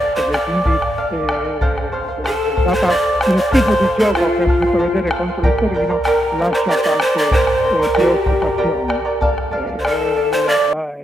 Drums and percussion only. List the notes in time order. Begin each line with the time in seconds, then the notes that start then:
0.03 bombo rim
0.34 bombo rim
0.50 bombo rim
0.66 bombo rim, bombo low
0.82 bombo rim
1.29 bombo rim
1.45 bombo rim
1.61 bombo low
1.78 bombo rim
2.26 bombo rim
2.42 bombo rim
2.57 bombo low
2.73 bombo rim
3.06 bombo rim
3.21 bombo rim
3.53 bombo low
3.68 bombo rim
4.15 bombo rim
4.32 bombo rim
4.47 bombo low
4.62 bombo rim
4.95 bombo rim
5.11 bombo rim
5.43 bombo low
5.58 bombo rim
6.05 bombo rim
6.21 bombo rim
6.53 bombo rim
6.84 bombo rim
7.00 bombo rim
7.31 bombo low
7.47 bombo rim
7.80 bombo rim
7.95 bombo rim
8.26 bombo low
8.42 bombo rim
8.90 bombo rim
9.22 bombo low
9.38 bombo rim
9.85 bombo rim
10.01 bombo rim
10.33 bombo rim
10.64 bombo rim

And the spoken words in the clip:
e che quindi, eh, data il tipo di gioco che ha fatto vedere contro il Torino, lascia qualche eh, preoccupazione. Il, la,